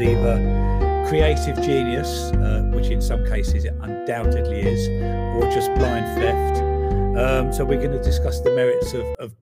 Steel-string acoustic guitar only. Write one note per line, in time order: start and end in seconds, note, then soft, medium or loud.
0.00 0.44 G4 soft
0.04 0.73 G2 medium
0.04 0.81 A#4 loud
0.44 1.20 F4 medium
0.81 1.19 G4 loud
1.18 1.87 D3 medium
1.18 1.56 F4 medium
1.57 3.09 F4 loud
1.95 2.71 B3 soft
2.33 3.02 G2 medium
2.72 3.10 B3 soft
3.11 4.23 B3 soft
3.47 4.16 D3 medium
3.87 4.58 F4 soft
4.24 4.57 B3 soft
4.62 5.31 G2 medium
4.62 5.40 A#4 loud
5.01 5.77 F4 medium
5.41 5.78 G4 loud
5.77 6.45 D3 medium
5.77 6.16 F4 medium
6.17 7.68 G4 loud
6.54 7.67 B3 soft
7.31 9.15 F4 soft
7.69 9.15 B3 soft
8.06 8.74 D3 medium
8.46 8.83 B4 loud
8.86 9.15 A4 medium